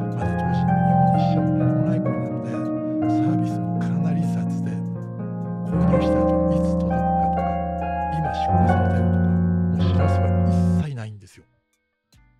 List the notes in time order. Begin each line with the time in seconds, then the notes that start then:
Already playing: A#2 F3 C#4 D#4 F4 C#5 F5 G#5
0.00 G#3
0.21 F2 G#5
0.44 C3
0.67 G3 G5
0.89 C4
1.13 D#4 F5
1.37 C4
1.60 B2 D#5
1.83 F#3
2.05 A#3 C#5
2.30 D#4
2.53 F#4 D#5
2.76 D#4
3.01 A#2 F5
3.27 F3
3.50 G#3
3.75 A#3
3.99 C#4
4.22 A#3
4.46 C#4
4.71 A#3
4.95 F3
5.19 G#3
5.45 F3
5.67 G#3
5.72 D#2
5.77 F3
5.83 G3
5.87 C#4
5.92 G4 C5
6.90 D#5 G5
7.37 C#5 F5
7.81 F5 G#5
8.24 D#5 G5
8.48 F#2
8.53 F3
8.59 A#3
8.63 C4
8.69 C#5 F#5
9.79 F#2
9.84 F3
9.89 A#3
9.95 C4
9.99 C#5 F5